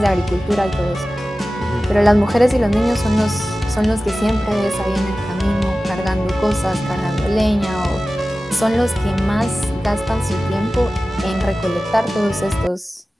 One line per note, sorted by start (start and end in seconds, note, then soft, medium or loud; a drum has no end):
0.00 0.25 A4 loud
0.05 0.69 D2 loud
0.05 0.39 D3 medium
0.05 0.39 F#3 medium
0.05 0.39 A3 medium
0.05 0.37 C#4 medium
0.05 0.25 D4 medium
0.05 0.28 F#4 medium
0.05 0.25 F#4 medium
0.05 0.25 A4 medium
0.05 0.25 C#5 medium
0.05 kick loud
0.05 crash loud
0.27 0.47 D4 medium
0.27 0.47 F#4 medium
0.27 0.50 A4 medium
0.27 0.47 A4 medium
0.27 0.47 C#5 medium
0.27 kick loud
0.27 closed hi-hat medium
0.39 0.72 F#3 soft
0.39 0.73 A3 soft
0.39 0.72 C#4 soft
0.50 0.70 D4 medium
0.50 0.72 F#4 medium
0.50 0.70 F#4 medium
0.50 0.70 A4 medium
0.50 0.70 C#5 medium
0.50 0.92 E5 loud
0.50 snare loud
0.50 closed hi-hat medium
0.72 1.58 C#2 medium
0.72 1.39 F#3 medium
0.72 1.40 A3 medium
0.72 1.41 C#4 medium
0.72 0.92 D4 medium
0.72 0.92 F#4 medium
0.72 0.94 A4 medium
0.72 0.92 A4 medium
0.72 0.92 C#5 medium
0.72 kick loud
0.72 closed hi-hat medium
0.95 1.14 D4 medium
0.95 1.14 F#4 medium
0.95 1.14 A4 medium
0.95 1.17 C#5 medium
0.95 1.14 C#5 loud
0.95 1.08 D5 loud
0.95 closed hi-hat medium
1.06 1.41 C#5 loud
1.17 1.36 D4 medium
1.17 1.36 F#4 medium
1.17 1.36 A4 medium
1.17 1.39 B4 medium
1.17 1.36 B4 medium
1.17 closed hi-hat medium
1.39 1.60 D3 medium
1.39 1.61 F#3 medium
1.39 1.62 A3 medium
1.39 1.63 C#4 medium
1.39 1.59 D4 medium
1.39 1.58 F#4 medium
1.39 1.60 A4 medium
1.39 1.58 A4 medium
1.39 1.86 B4 medium
1.39 1.59 B4 medium
1.39 snare loud
1.39 closed hi-hat loud
1.61 1.81 E1 medium
1.61 1.84 D3 medium
1.61 1.85 F#3 medium
1.61 1.84 A3 medium
1.61 1.85 C#4 medium
1.61 1.81 D4 medium
1.61 1.81 F#4 medium
1.61 1.84 A4 medium
1.61 1.81 A4 medium
1.61 1.81 C#5 medium
1.61 open hi-hat medium
1.84 2.48 F#1 loud
1.84 2.17 F#2 medium
1.84 2.18 C#3 medium
1.84 2.18 E3 medium
1.84 2.17 A3 medium
1.84 2.15 C#4 medium
1.84 2.03 E4 medium
1.84 2.06 F#4 loud
1.84 2.03 F#4 medium
1.84 2.03 A4 medium
1.84 2.51 A4 medium
1.84 2.03 C#5 loud
1.84 kick loud
1.84 closed hi-hat medium
2.06 2.25 E4 medium
2.06 2.25 F#4 medium
2.06 2.25 A4 medium
2.06 2.29 A4 medium
2.06 2.25 E5 medium
2.06 kick loud
2.06 closed hi-hat medium
2.17 2.50 E3 soft
2.17 2.51 A3 soft
2.17 2.50 C#4 medium
2.28 2.47 E4 medium
2.28 2.47 F#4 medium
2.28 2.51 F#4 medium
2.28 2.47 A4 medium
2.28 2.47 C#5 medium
2.28 snare loud
2.28 closed hi-hat medium
2.50 2.79 A1 medium
2.50 3.16 C#3 medium
2.50 3.17 E3 medium
2.50 3.19 A3 medium
2.50 3.19 C#4 medium
2.50 2.69 E4 medium
2.50 2.69 F#4 medium
2.50 2.72 A4 medium
2.50 2.69 A4 medium
2.50 2.69 C#5 loud
2.50 kick loud
2.50 closed hi-hat medium
2.72 2.92 E4 medium
2.72 2.92 F#4 medium
2.72 3.36 A4 loud
2.72 2.92 A4 medium
2.72 2.95 C#5 loud
2.72 2.92 C#5 loud
2.72 kick medium
2.72 closed hi-hat medium
2.95 3.14 F#1 medium
2.95 3.14 E4 medium
2.95 3.14 F#4 medium
2.95 3.14 A4 medium
2.95 3.17 B4 medium
2.95 3.15 C#5 medium
2.95 kick loud
2.95 closed hi-hat medium
3.17 3.37 F#1 loud
3.17 3.39 C#3 medium
3.17 3.40 E3 medium
3.17 3.41 A3 medium
3.17 3.41 C#4 medium
3.17 3.37 E4 medium
3.17 3.36 F#4 medium
3.17 3.38 A4 medium
3.17 3.37 A4 medium
3.17 3.37 C#5 medium
3.17 snare loud
3.17 closed hi-hat loud
3.39 3.59 A1 medium
3.39 3.62 C#3 medium
3.39 3.63 E3 medium
3.39 3.63 A3 medium
3.39 3.64 C#4 medium
3.39 3.59 E4 medium
3.39 3.59 F#4 medium
3.39 3.81 A4 loud
3.39 3.62 A4 medium
3.39 3.59 A4 medium
3.39 3.59 C#5 medium
3.39 open hi-hat medium
3.62 4.26 B1 loud
3.62 3.96 B2 medium
3.62 3.96 F#3 medium
3.62 3.97 A3 loud
3.62 3.81 D4 medium
3.62 3.95 D4 medium
3.62 3.84 F#4 medium
3.62 3.81 F#4 medium
3.62 3.81 A4 medium
3.62 3.81 B4 loud
3.62 kick loud
3.62 closed hi-hat medium
3.84 4.03 D4 medium
3.84 4.03 F#4 medium
3.84 4.07 A4 medium
3.84 4.03 A4 medium
3.84 4.03 B4 medium
3.84 kick loud
3.84 closed hi-hat medium
3.96 4.29 F#3 soft
3.96 4.30 A3 soft
3.96 4.29 D4 medium
4.07 4.26 D4 medium
4.07 4.29 F#4 medium
4.07 4.26 F#4 medium
4.07 4.26 A4 medium
4.07 4.26 B4 medium
4.07 4.54 E5 loud
4.07 snare loud
4.07 closed hi-hat medium
4.28 4.48 B1 medium
4.28 4.95 B2 medium
4.28 4.96 F#3 medium
4.28 4.98 A3 medium
4.28 4.48 D4 medium
4.28 4.97 D4 medium
4.28 4.48 F#4 medium
4.28 4.51 A4 medium
4.28 4.48 A4 medium
4.28 4.48 B4 medium
4.28 kick loud
4.28 closed hi-hat medium
4.51 4.70 B2 loud
4.51 4.70 D4 medium
4.51 4.70 F#4 medium
4.51 4.70 A4 medium
4.51 4.70 B4 loud
4.51 4.73 C#5 medium
4.51 4.66 D5 loud
4.51 closed hi-hat medium
4.64 4.97 C#5 loud
4.73 5.12 B1 medium
4.73 4.92 D4 medium
4.73 4.92 F#4 medium
4.73 4.92 A4 medium
4.73 4.95 B4 medium
4.73 4.92 B4 medium
4.73 closed hi-hat medium
4.95 5.16 B2 medium
4.95 5.18 F#3 medium
4.95 5.19 A3 medium
4.95 5.14 D4 medium
4.95 5.19 D4 medium
4.95 5.14 F#4 medium
4.95 5.14 A4 medium
4.95 5.17 A4 medium
4.95 5.14 B4 medium
4.95 5.41 B4 medium
4.95 snare loud
4.95 closed hi-hat loud
5.17 5.37 G1 medium
5.17 5.40 B2 medium
5.17 5.41 F#3 medium
5.17 5.40 A3 medium
5.17 5.36 D4 medium
5.17 5.42 D4 medium
5.17 5.36 F#4 medium
5.17 5.36 A4 medium
5.17 5.39 A4 medium
5.17 5.36 D5 medium
5.17 open hi-hat medium
5.39 6.04 A1 loud
5.39 5.73 A2 medium
5.39 5.74 E3 medium
5.39 5.74 A3 medium
5.39 5.59 C#4 medium
5.39 5.74 C#4 medium
5.39 5.62 E4 medium
5.39 5.59 E4 medium
5.39 5.72 E4 medium
5.39 5.59 A4 medium
5.39 6.06 C#5 medium
5.39 5.59 C#5 medium
5.39 kick loud
5.39 closed hi-hat medium
5.62 5.81 C#4 medium
5.62 5.81 E4 medium
5.62 5.85 A4 medium
5.62 5.81 A4 medium
5.62 5.81 C#5 medium
5.62 kick loud
5.62 closed hi-hat medium
5.73 6.06 A3 soft
5.73 6.07 C#4 soft
5.73 6.07 E4 medium
5.84 6.03 C#4 medium
5.84 6.04 E4 medium
5.84 6.07 F#4 medium
5.84 6.04 A4 medium
5.84 6.04 C#5 medium
5.84 snare loud
5.84 closed hi-hat medium
6.06 6.35 A1 medium
6.06 6.72 E3 medium
6.06 6.74 A3 medium
6.06 6.26 C#4 medium
6.06 6.75 C#4 medium
6.06 6.26 E4 medium
6.06 6.75 E4 medium
6.06 6.29 A4 medium
6.06 6.26 A4 medium
6.06 6.26 C#5 loud
6.06 kick loud
6.06 closed hi-hat medium
6.29 6.48 C#4 medium
6.29 6.48 E4 medium
6.29 6.92 A4 loud
6.29 6.48 A4 medium
6.29 6.51 C#5 medium
6.29 6.48 C#5 loud
6.29 kick medium
6.29 closed hi-hat medium
6.51 6.70 A1 medium
6.51 6.70 C#4 medium
6.51 6.70 E4 medium
6.51 6.71 A4 medium
6.51 6.73 B4 medium
6.51 6.71 C#5 medium
6.51 kick medium
6.51 closed hi-hat medium
6.73 6.93 C#2 loud
6.73 6.94 E3 medium
6.73 6.95 A3 medium
6.73 6.92 C#4 medium
6.73 6.96 C#4 medium
6.73 6.92 E4 medium
6.73 6.97 E4 medium
6.73 6.94 A4 medium
6.73 6.92 A4 medium
6.73 6.92 C#5 medium
6.73 snare loud
6.73 closed hi-hat medium
6.95 7.15 C#2 medium
6.95 7.17 E3 medium
6.95 7.18 A3 medium
6.95 7.15 C#4 medium
6.95 7.18 C#4 medium
6.95 7.15 E4 medium
6.95 7.19 E4 medium
6.95 7.18 A4 medium
6.95 7.37 A4 loud
6.95 7.15 A4 medium
6.95 7.15 E5 medium
6.95 open hi-hat medium
7.18 7.81 D2 loud
7.18 7.51 D3 medium
7.18 7.51 F#3 medium
7.18 7.51 A3 medium
7.18 7.49 C#4 medium
7.18 7.37 D4 medium
7.18 7.40 F#4 medium
7.18 7.37 F#4 medium
7.18 7.37 A4 medium
7.18 7.37 C#5 loud
7.18 kick loud
7.18 closed hi-hat medium
7.40 7.59 D4 medium
7.40 7.59 F#4 medium
7.40 7.62 A4 medium
7.40 7.59 A4 medium
7.40 7.59 C#5 medium
7.40 kick loud
7.40 closed hi-hat medium
7.51 7.85 F#3 soft
7.51 7.85 A3 soft
7.51 7.84 C#4 medium
7.62 7.82 D4 medium
7.62 7.85 F#4 medium
7.62 7.82 F#4 medium
7.62 7.82 A4 medium
7.62 7.82 C#5 medium
7.62 8.08 E5 loud
7.62 snare loud
7.62 closed hi-hat medium
7.84 8.70 C#2 medium
7.84 8.52 F#3 medium
7.84 8.53 A3 medium
7.84 8.54 C#4 medium
7.84 8.04 D4 medium
7.84 8.04 F#4 medium
7.84 8.06 A4 medium
7.84 8.04 A4 medium
7.84 8.04 C#5 medium
7.84 kick loud
7.84 closed hi-hat medium
8.06 8.26 D4 medium
8.06 8.26 F#4 medium
8.06 8.26 A4 medium
8.06 8.29 C#5 medium
8.06 8.26 C#5 loud
8.06 8.17 D5 loud
8.06 closed hi-hat medium
8.18 8.52 C#5 loud
8.29 8.48 D4 medium
8.29 8.48 F#4 medium
8.29 8.48 A4 medium
8.29 8.52 B4 medium
8.29 8.48 C#5 medium
8.29 closed hi-hat medium
8.51 8.72 D3 medium
8.51 8.74 F#3 medium
8.51 8.75 A3 medium
8.51 8.75 C#4 medium
8.51 8.71 D4 medium
8.51 8.71 F#4 medium
8.51 8.73 A4 medium
8.51 8.71 A4 medium
8.51 8.97 B4 loud
8.51 8.71 C#5 medium
8.51 snare loud
8.51 closed hi-hat medium
8.74 8.93 E1 medium
8.74 8.96 D3 medium
8.74 8.97 F#3 medium
8.74 8.96 A3 medium
8.74 8.97 C#4 medium
8.74 8.93 D4 medium
8.74 8.93 F#4 medium
8.74 8.96 A4 medium
8.74 8.93 A4 medium
8.74 8.93 C#5 medium
8.74 open hi-hat medium
8.96 9.59 F#1 loud
8.96 9.29 F#2 medium
8.96 9.30 C#3 medium
8.96 9.30 E3 medium
8.96 9.30 A3 loud
8.96 9.28 C#4 loud
8.96 9.15 E4 medium
8.96 9.18 F#4 loud
8.96 9.15 F#4 medium
8.96 9.63 A4 medium
8.96 9.15 A4 medium
8.96 9.15 C#5 loud
8.96 kick loud
8.96 closed hi-hat medium
9.18 9.37 E4 medium
9.18 9.37 F#4 medium
9.18 9.37 A4 medium
9.18 9.41 A4 medium
9.18 9.37 C#5 medium
9.18 kick loud
9.18 closed hi-hat medium
9.29 9.63 E3 soft
9.29 9.63 A3 medium
9.29 9.63 C#4 medium
9.41 9.59 E4 medium
9.41 9.63 F#4 medium
9.41 9.59 F#4 medium
9.41 9.59 A4 medium
9.41 9.59 C#5 medium
9.41 snare loud
9.41 closed hi-hat medium
9.63 9.91 A1 medium
9.63 10.28 C#3 medium
9.63 10.29 E3 medium
9.63 10.31 A3 medium
9.63 10.31 C#4 medium
9.63 9.81 E4 medium
9.63 9.81 F#4 medium
9.63 9.84 A4 medium
9.63 9.81 A4 medium
9.63 9.82 C#5 loud
9.63 kick loud
9.63 closed hi-hat medium
9.85 10.04 E4 medium
9.85 10.04 F#4 medium
9.85 10.04 A4 medium
9.85 10.48 A4 loud
9.85 10.07 C#5 medium
9.85 10.04 C#5 loud
9.85 kick loud
9.85 closed hi-hat medium
10.07 10.26 F#1 medium
10.07 10.26 E4 medium
10.07 10.26 F#4 medium
10.07 10.26 A4 medium
10.07 10.29 B4 medium
10.07 10.26 C#5 medium
10.07 kick medium
10.07 closed hi-hat medium
10.29 10.49 F#1 loud
10.29 10.50 C#3 medium
10.29 10.52 E3 medium
10.29 10.53 A3 medium
10.29 10.53 C#4 medium
10.29 10.49 E4 medium
10.29 10.49 F#4 medium
10.29 10.50 A4 medium
10.29 10.49 A4 medium
10.29 10.49 C#5 medium
10.29 snare loud
10.29 closed hi-hat medium
10.51 10.71 A1 medium
10.51 10.74 C#3 medium
10.51 10.74 E3 medium
10.51 10.74 A3 medium
10.51 10.75 C#4 medium
10.51 10.71 E4 medium
10.51 10.70 F#4 medium
10.51 10.74 A4 medium
10.51 11.20 A4 loud
10.51 10.71 A4 medium
10.51 10.71 C#5 medium
10.51 open hi-hat medium
10.74 11.37 B1 loud
10.74 11.07 B2 medium
10.74 11.08 F#3 medium
10.74 11.08 A3 loud
10.74 10.93 D4 loud
10.74 11.07 D4 loud
10.74 10.92 F#4 medium
10.74 10.96 F#4 loud
10.74 10.92 A4 medium
10.74 10.93 B4 loud
10.74 kick loud
10.74 closed hi-hat loud
10.96 11.15 D4 medium
10.96 11.15 F#4 medium
10.96 11.18 A4 medium
10.96 11.15 A4 medium
10.96 11.15 B4 medium
10.96 kick loud
10.96 closed hi-hat medium
11.08 11.41 F#3 soft
11.08 11.42 A3 soft
11.08 11.41 D4 medium
11.18 11.37 D4 medium
11.18 11.41 F#4 medium
11.18 11.37 F#4 medium
11.18 11.37 A4 medium
11.18 11.38 B4 medium
11.18 11.66 E5 loud
11.18 snare loud
11.18 closed hi-hat medium
11.41 12.26 A1 medium
11.41 12.06 B2 medium
11.41 12.07 F#3 medium
11.41 12.09 A3 medium
11.41 11.60 D4 medium
11.41 12.09 D4 medium
11.41 11.59 F#4 medium
11.41 11.63 A4 medium
11.41 11.60 A4 medium
11.41 11.59 B4 medium
11.41 kick loud
11.41 closed hi-hat medium
11.63 11.82 D4 medium
11.63 11.82 F#4 medium
11.63 11.82 A4 medium
11.63 11.82 B4 loud
11.63 11.85 C#5 medium
11.63 12.08 D5 loud
11.63 closed hi-hat medium
11.85 12.04 D4 medium
11.85 12.04 F#4 medium
11.85 12.04 A4 medium
11.85 12.07 B4 medium
11.85 12.04 B4 medium
11.85 closed hi-hat medium
12.07 12.28 B2 medium
12.07 12.29 F#3 medium
12.07 12.31 A3 medium
12.07 12.26 D4 medium
12.07 12.31 D4 medium
12.07 12.26 F#4 medium
12.07 12.26 A4 medium
12.07 12.28 A4 medium
12.07 12.26 D5 medium
12.07 12.29 D5 loud
12.07 snare loud
12.07 closed hi-hat loud
12.29 12.49 G1 medium
12.29 12.52 B2 medium
12.29 12.52 F#3 medium
12.29 12.52 A3 medium
12.29 12.48 D4 medium
12.29 12.53 D4 medium
12.29 12.48 F#4 medium
12.29 12.51 A4 medium
12.29 12.48 A4 medium
12.29 12.48 B4 medium
12.29 12.67 E5 loud
12.29 open hi-hat medium
12.52 12.67 A1 loud
12.52 12.67 A2 medium
12.52 12.67 E3 medium
12.52 12.67 A3 medium
12.52 12.67 C#4 medium
12.52 12.67 C#4 loud
12.52 12.67 E4 medium
12.52 12.67 A4 medium
12.52 12.67 C#5 loud
12.52 kick loud
12.52 closed hi-hat medium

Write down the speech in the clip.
de agricultura y todo esto. Pero las mujeres y los niños son los, son los que siempre ves ahí en el camino cargando cosas, cargando leña, o son los que más gastan su tiempo en recolectar todos estos